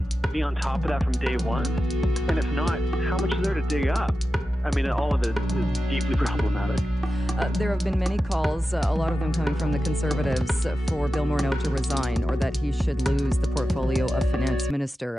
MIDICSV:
0, 0, Header, 1, 4, 480
1, 0, Start_track
1, 0, Key_signature, 2, "minor"
1, 0, Tempo, 512821
1, 1663, Time_signature, 4, 2, 24, 8
1, 13764, End_track
2, 0, Start_track
2, 0, Title_t, "Ambient pad"
2, 0, Program_c, 0, 92
2, 0, Note_on_c, 0, 52, 72
2, 0, Note_on_c, 0, 62, 95
2, 142, Note_on_c, 0, 59, 78
2, 613, Note_on_c, 0, 66, 73
2, 749, Note_on_c, 0, 69, 77
2, 1278, Note_off_c, 0, 62, 0
2, 3584, Note_off_c, 0, 52, 0
2, 3584, Note_on_c, 0, 47, 83
2, 3822, Note_on_c, 0, 54, 92
2, 3940, Note_on_c, 0, 62, 80
2, 4411, Note_off_c, 0, 69, 0
2, 4516, Note_off_c, 0, 59, 0
2, 4643, Note_off_c, 0, 66, 0
2, 7424, Note_off_c, 0, 47, 0
2, 7424, Note_on_c, 0, 52, 91
2, 7425, Note_off_c, 0, 54, 0
2, 7590, Note_on_c, 0, 59, 75
2, 7987, Note_on_c, 0, 66, 96
2, 8138, Note_on_c, 0, 69, 75
2, 8341, Note_off_c, 0, 62, 0
2, 11264, Note_off_c, 0, 52, 0
2, 11980, Note_on_c, 0, 73, 87
2, 11993, Note_on_c, 0, 74, 96
2, 12242, Note_off_c, 0, 69, 0
2, 13764, Note_off_c, 0, 59, 0
2, 13764, Note_off_c, 0, 66, 0
2, 13764, Note_off_c, 0, 73, 0
2, 13764, Note_off_c, 0, 74, 0
2, 13764, End_track
3, 0, Start_track
3, 0, Title_t, "Sub bass"
3, 0, Program_c, 1, 38
3, 0, Note_on_c, 1, 35, 88
3, 3560, Note_off_c, 1, 35, 0
3, 3583, Note_on_c, 1, 35, 92
3, 7399, Note_off_c, 1, 35, 0
3, 7424, Note_on_c, 1, 35, 87
3, 11240, Note_off_c, 1, 35, 0
3, 11263, Note_on_c, 1, 35, 92
3, 13764, Note_off_c, 1, 35, 0
3, 13764, End_track
4, 0, Start_track
4, 0, Title_t, "Drums"
4, 103, Note_on_c, 9, 42, 67
4, 197, Note_off_c, 9, 42, 0
4, 223, Note_on_c, 9, 37, 124
4, 224, Note_on_c, 9, 36, 127
4, 317, Note_off_c, 9, 36, 0
4, 317, Note_off_c, 9, 37, 0
4, 583, Note_on_c, 9, 42, 71
4, 677, Note_off_c, 9, 42, 0
4, 703, Note_on_c, 9, 45, 87
4, 796, Note_off_c, 9, 45, 0
4, 824, Note_on_c, 9, 37, 76
4, 917, Note_off_c, 9, 37, 0
4, 943, Note_on_c, 9, 37, 37
4, 944, Note_on_c, 9, 36, 111
4, 1037, Note_off_c, 9, 36, 0
4, 1037, Note_off_c, 9, 37, 0
4, 1064, Note_on_c, 9, 42, 66
4, 1158, Note_off_c, 9, 42, 0
4, 1183, Note_on_c, 9, 37, 119
4, 1277, Note_off_c, 9, 37, 0
4, 1305, Note_on_c, 9, 42, 52
4, 1305, Note_on_c, 9, 45, 78
4, 1398, Note_off_c, 9, 42, 0
4, 1398, Note_off_c, 9, 45, 0
4, 1424, Note_on_c, 9, 45, 80
4, 1517, Note_off_c, 9, 45, 0
4, 1543, Note_on_c, 9, 42, 71
4, 1637, Note_off_c, 9, 42, 0
4, 1663, Note_on_c, 9, 36, 89
4, 1757, Note_off_c, 9, 36, 0
4, 1783, Note_on_c, 9, 42, 50
4, 1877, Note_off_c, 9, 42, 0
4, 1903, Note_on_c, 9, 36, 116
4, 1903, Note_on_c, 9, 45, 95
4, 1997, Note_off_c, 9, 36, 0
4, 1997, Note_off_c, 9, 45, 0
4, 2024, Note_on_c, 9, 37, 36
4, 2024, Note_on_c, 9, 42, 66
4, 2118, Note_off_c, 9, 37, 0
4, 2118, Note_off_c, 9, 42, 0
4, 2143, Note_on_c, 9, 36, 127
4, 2144, Note_on_c, 9, 37, 126
4, 2237, Note_off_c, 9, 36, 0
4, 2237, Note_off_c, 9, 37, 0
4, 2264, Note_on_c, 9, 42, 35
4, 2358, Note_off_c, 9, 42, 0
4, 2503, Note_on_c, 9, 36, 110
4, 2504, Note_on_c, 9, 42, 69
4, 2597, Note_off_c, 9, 36, 0
4, 2598, Note_off_c, 9, 42, 0
4, 2744, Note_on_c, 9, 37, 73
4, 2837, Note_off_c, 9, 37, 0
4, 2984, Note_on_c, 9, 37, 77
4, 2984, Note_on_c, 9, 42, 64
4, 3078, Note_off_c, 9, 37, 0
4, 3078, Note_off_c, 9, 42, 0
4, 3103, Note_on_c, 9, 37, 120
4, 3197, Note_off_c, 9, 37, 0
4, 3224, Note_on_c, 9, 42, 51
4, 3224, Note_on_c, 9, 45, 81
4, 3317, Note_off_c, 9, 42, 0
4, 3317, Note_off_c, 9, 45, 0
4, 3463, Note_on_c, 9, 42, 66
4, 3557, Note_off_c, 9, 42, 0
4, 3583, Note_on_c, 9, 36, 88
4, 3677, Note_off_c, 9, 36, 0
4, 3704, Note_on_c, 9, 37, 60
4, 3704, Note_on_c, 9, 42, 49
4, 3797, Note_off_c, 9, 37, 0
4, 3797, Note_off_c, 9, 42, 0
4, 3824, Note_on_c, 9, 36, 116
4, 3917, Note_off_c, 9, 36, 0
4, 3944, Note_on_c, 9, 42, 66
4, 4037, Note_off_c, 9, 42, 0
4, 4063, Note_on_c, 9, 37, 121
4, 4064, Note_on_c, 9, 36, 126
4, 4156, Note_off_c, 9, 37, 0
4, 4157, Note_off_c, 9, 36, 0
4, 4423, Note_on_c, 9, 36, 107
4, 4424, Note_on_c, 9, 42, 68
4, 4517, Note_off_c, 9, 36, 0
4, 4518, Note_off_c, 9, 42, 0
4, 4543, Note_on_c, 9, 45, 90
4, 4637, Note_off_c, 9, 45, 0
4, 4663, Note_on_c, 9, 37, 76
4, 4757, Note_off_c, 9, 37, 0
4, 4783, Note_on_c, 9, 37, 37
4, 4784, Note_on_c, 9, 36, 107
4, 4877, Note_off_c, 9, 36, 0
4, 4877, Note_off_c, 9, 37, 0
4, 4903, Note_on_c, 9, 42, 64
4, 4997, Note_off_c, 9, 42, 0
4, 5022, Note_on_c, 9, 37, 122
4, 5115, Note_off_c, 9, 37, 0
4, 5144, Note_on_c, 9, 42, 50
4, 5144, Note_on_c, 9, 45, 85
4, 5237, Note_off_c, 9, 42, 0
4, 5237, Note_off_c, 9, 45, 0
4, 5263, Note_on_c, 9, 45, 88
4, 5357, Note_off_c, 9, 45, 0
4, 5383, Note_on_c, 9, 42, 65
4, 5476, Note_off_c, 9, 42, 0
4, 5623, Note_on_c, 9, 42, 50
4, 5717, Note_off_c, 9, 42, 0
4, 5744, Note_on_c, 9, 36, 108
4, 5837, Note_off_c, 9, 36, 0
4, 5864, Note_on_c, 9, 37, 39
4, 5864, Note_on_c, 9, 42, 67
4, 5957, Note_off_c, 9, 37, 0
4, 5957, Note_off_c, 9, 42, 0
4, 5982, Note_on_c, 9, 37, 113
4, 5984, Note_on_c, 9, 36, 122
4, 6076, Note_off_c, 9, 37, 0
4, 6077, Note_off_c, 9, 36, 0
4, 6343, Note_on_c, 9, 42, 66
4, 6344, Note_on_c, 9, 36, 108
4, 6437, Note_off_c, 9, 36, 0
4, 6437, Note_off_c, 9, 42, 0
4, 6583, Note_on_c, 9, 37, 77
4, 6676, Note_off_c, 9, 37, 0
4, 6823, Note_on_c, 9, 37, 75
4, 6823, Note_on_c, 9, 42, 64
4, 6917, Note_off_c, 9, 37, 0
4, 6917, Note_off_c, 9, 42, 0
4, 6944, Note_on_c, 9, 37, 111
4, 7037, Note_off_c, 9, 37, 0
4, 7064, Note_on_c, 9, 42, 52
4, 7064, Note_on_c, 9, 45, 87
4, 7157, Note_off_c, 9, 42, 0
4, 7157, Note_off_c, 9, 45, 0
4, 7303, Note_on_c, 9, 42, 65
4, 7397, Note_off_c, 9, 42, 0
4, 7424, Note_on_c, 9, 36, 84
4, 7517, Note_off_c, 9, 36, 0
4, 7544, Note_on_c, 9, 37, 64
4, 7544, Note_on_c, 9, 42, 52
4, 7637, Note_off_c, 9, 37, 0
4, 7637, Note_off_c, 9, 42, 0
4, 7663, Note_on_c, 9, 36, 106
4, 7757, Note_off_c, 9, 36, 0
4, 7783, Note_on_c, 9, 42, 66
4, 7877, Note_off_c, 9, 42, 0
4, 7903, Note_on_c, 9, 36, 122
4, 7903, Note_on_c, 9, 37, 112
4, 7996, Note_off_c, 9, 37, 0
4, 7997, Note_off_c, 9, 36, 0
4, 8263, Note_on_c, 9, 36, 99
4, 8263, Note_on_c, 9, 42, 68
4, 8357, Note_off_c, 9, 36, 0
4, 8357, Note_off_c, 9, 42, 0
4, 8383, Note_on_c, 9, 45, 101
4, 8476, Note_off_c, 9, 45, 0
4, 8502, Note_on_c, 9, 37, 79
4, 8596, Note_off_c, 9, 37, 0
4, 8623, Note_on_c, 9, 37, 40
4, 8716, Note_off_c, 9, 37, 0
4, 8743, Note_on_c, 9, 42, 63
4, 8836, Note_off_c, 9, 42, 0
4, 8862, Note_on_c, 9, 37, 113
4, 8956, Note_off_c, 9, 37, 0
4, 8982, Note_on_c, 9, 42, 51
4, 8982, Note_on_c, 9, 45, 89
4, 9076, Note_off_c, 9, 42, 0
4, 9076, Note_off_c, 9, 45, 0
4, 9103, Note_on_c, 9, 45, 89
4, 9196, Note_off_c, 9, 45, 0
4, 9222, Note_on_c, 9, 42, 67
4, 9316, Note_off_c, 9, 42, 0
4, 9462, Note_on_c, 9, 37, 64
4, 9462, Note_on_c, 9, 42, 57
4, 9556, Note_off_c, 9, 37, 0
4, 9556, Note_off_c, 9, 42, 0
4, 9582, Note_on_c, 9, 45, 96
4, 9583, Note_on_c, 9, 36, 48
4, 9663, Note_off_c, 9, 36, 0
4, 9663, Note_on_c, 9, 36, 69
4, 9675, Note_off_c, 9, 45, 0
4, 9702, Note_on_c, 9, 42, 71
4, 9743, Note_off_c, 9, 36, 0
4, 9743, Note_on_c, 9, 36, 77
4, 9795, Note_off_c, 9, 42, 0
4, 9823, Note_off_c, 9, 36, 0
4, 9823, Note_on_c, 9, 36, 125
4, 9823, Note_on_c, 9, 37, 118
4, 9916, Note_off_c, 9, 37, 0
4, 9917, Note_off_c, 9, 36, 0
4, 9943, Note_on_c, 9, 42, 38
4, 10037, Note_off_c, 9, 42, 0
4, 10182, Note_on_c, 9, 42, 72
4, 10183, Note_on_c, 9, 36, 103
4, 10275, Note_off_c, 9, 42, 0
4, 10277, Note_off_c, 9, 36, 0
4, 10423, Note_on_c, 9, 37, 83
4, 10423, Note_on_c, 9, 42, 39
4, 10517, Note_off_c, 9, 37, 0
4, 10517, Note_off_c, 9, 42, 0
4, 10662, Note_on_c, 9, 37, 83
4, 10662, Note_on_c, 9, 42, 68
4, 10662, Note_on_c, 9, 45, 87
4, 10756, Note_off_c, 9, 37, 0
4, 10756, Note_off_c, 9, 42, 0
4, 10756, Note_off_c, 9, 45, 0
4, 10782, Note_on_c, 9, 37, 113
4, 10876, Note_off_c, 9, 37, 0
4, 10902, Note_on_c, 9, 42, 54
4, 10902, Note_on_c, 9, 45, 86
4, 10995, Note_off_c, 9, 42, 0
4, 10995, Note_off_c, 9, 45, 0
4, 11022, Note_on_c, 9, 37, 39
4, 11022, Note_on_c, 9, 42, 58
4, 11082, Note_off_c, 9, 42, 0
4, 11082, Note_on_c, 9, 42, 70
4, 11116, Note_off_c, 9, 37, 0
4, 11142, Note_off_c, 9, 42, 0
4, 11142, Note_on_c, 9, 37, 38
4, 11142, Note_on_c, 9, 42, 79
4, 11182, Note_off_c, 9, 37, 0
4, 11182, Note_on_c, 9, 37, 33
4, 11202, Note_off_c, 9, 42, 0
4, 11202, Note_on_c, 9, 42, 91
4, 11222, Note_off_c, 9, 37, 0
4, 11222, Note_on_c, 9, 37, 26
4, 11263, Note_off_c, 9, 37, 0
4, 11263, Note_off_c, 9, 42, 0
4, 11263, Note_on_c, 9, 37, 21
4, 11263, Note_on_c, 9, 42, 85
4, 11303, Note_off_c, 9, 37, 0
4, 11303, Note_on_c, 9, 37, 16
4, 11343, Note_off_c, 9, 37, 0
4, 11343, Note_on_c, 9, 37, 14
4, 11356, Note_off_c, 9, 42, 0
4, 11382, Note_off_c, 9, 37, 0
4, 11382, Note_on_c, 9, 37, 39
4, 11382, Note_on_c, 9, 42, 37
4, 11383, Note_on_c, 9, 36, 102
4, 11476, Note_off_c, 9, 37, 0
4, 11476, Note_off_c, 9, 42, 0
4, 11477, Note_off_c, 9, 36, 0
4, 11502, Note_on_c, 9, 37, 66
4, 11596, Note_off_c, 9, 37, 0
4, 11622, Note_on_c, 9, 42, 38
4, 11623, Note_on_c, 9, 36, 115
4, 11716, Note_off_c, 9, 42, 0
4, 11717, Note_off_c, 9, 36, 0
4, 11743, Note_on_c, 9, 42, 82
4, 11836, Note_off_c, 9, 42, 0
4, 11983, Note_on_c, 9, 36, 102
4, 12077, Note_off_c, 9, 36, 0
4, 12163, Note_on_c, 9, 42, 41
4, 12223, Note_off_c, 9, 42, 0
4, 12223, Note_on_c, 9, 36, 102
4, 12223, Note_on_c, 9, 37, 121
4, 12223, Note_on_c, 9, 42, 86
4, 12223, Note_on_c, 9, 45, 93
4, 12316, Note_off_c, 9, 37, 0
4, 12316, Note_off_c, 9, 42, 0
4, 12316, Note_off_c, 9, 45, 0
4, 12317, Note_off_c, 9, 36, 0
4, 12343, Note_on_c, 9, 42, 38
4, 12437, Note_off_c, 9, 42, 0
4, 12463, Note_on_c, 9, 36, 121
4, 12557, Note_off_c, 9, 36, 0
4, 12583, Note_on_c, 9, 42, 38
4, 12676, Note_off_c, 9, 42, 0
4, 12703, Note_on_c, 9, 42, 84
4, 12796, Note_off_c, 9, 42, 0
4, 12822, Note_on_c, 9, 42, 56
4, 12822, Note_on_c, 9, 45, 83
4, 12823, Note_on_c, 9, 36, 108
4, 12916, Note_off_c, 9, 42, 0
4, 12916, Note_off_c, 9, 45, 0
4, 12917, Note_off_c, 9, 36, 0
4, 12943, Note_on_c, 9, 45, 86
4, 13036, Note_off_c, 9, 45, 0
4, 13062, Note_on_c, 9, 42, 55
4, 13063, Note_on_c, 9, 36, 108
4, 13156, Note_off_c, 9, 42, 0
4, 13157, Note_off_c, 9, 36, 0
4, 13183, Note_on_c, 9, 42, 84
4, 13276, Note_off_c, 9, 42, 0
4, 13303, Note_on_c, 9, 36, 122
4, 13303, Note_on_c, 9, 37, 37
4, 13303, Note_on_c, 9, 42, 38
4, 13397, Note_off_c, 9, 36, 0
4, 13397, Note_off_c, 9, 37, 0
4, 13397, Note_off_c, 9, 42, 0
4, 13423, Note_on_c, 9, 37, 66
4, 13517, Note_off_c, 9, 37, 0
4, 13543, Note_on_c, 9, 42, 41
4, 13637, Note_off_c, 9, 42, 0
4, 13663, Note_on_c, 9, 42, 84
4, 13756, Note_off_c, 9, 42, 0
4, 13764, End_track
0, 0, End_of_file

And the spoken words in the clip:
be on top of that from day one? And if not, how much is there to dig up? I mean, all of it is, is deeply problematic. Uh, there have been many calls, uh, a lot of them coming from the Conservatives, for Bill Morneau to resign or that he should lose the portfolio of finance minister.